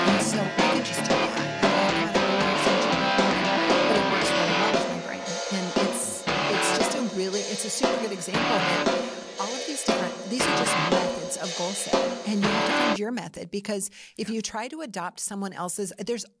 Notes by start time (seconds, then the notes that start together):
0.07 D2 A2, kick, snare, ride
0.20 D2 A2
0.33 D2 A2, ride
0.46 muted overdriven electric guitar stroke
0.58 G#2 D#3, snare, ride
0.72 D2 A2
0.85 ride
0.97 D2 A2
1.10 D2 A2, kick, snare, ride
1.24 muted overdriven electric guitar stroke
1.37 D2 A2, ride
1.62 G2 D3 G3, snare, ride
1.88 A2 E3, kick, ride
2.02 muted overdriven electric guitar stroke
2.14 C3 G3 C4, kick, snare, ride
2.39 G2 D3, kick, ride
2.53 D2 A2 D3
2.66 snare, ride
2.90 C3 G3 C4, kick, ride
3.18 snare, ride
3.30 D2 A2, kick
3.42 C3 G3, ride
3.56 A2 E3
3.69 D2 A2 D3, snare, ride
3.96 C3 G3, kick, ride
4.10 D2 A2
4.21 D2 A2 D3, kick, crash
4.48 D2 A2 D3
4.74 snare, open hi-hat
5.26 open hi-hat
5.76 snare, open hi-hat
6.27 D2 A2 D3, kick, open hi-hat
6.53 D2 A2 D3
6.80 snare, open hi-hat
7.32 open hi-hat
7.83 snare, open hi-hat
8.34 D2 A2 D3, kick, open hi-hat
8.59 D2 A2 D3
8.86 snare, open hi-hat
9.37 open hi-hat
9.88 snare, open hi-hat
10.40 D2 A2 D3, kick, open hi-hat
10.65 D2 A2 D3
10.92 snare, open hi-hat
11.43 open hi-hat
11.93 snare, open hi-hat
12.43 D2 A2 D3, kick, open hi-hat
12.69 D2 A2 D3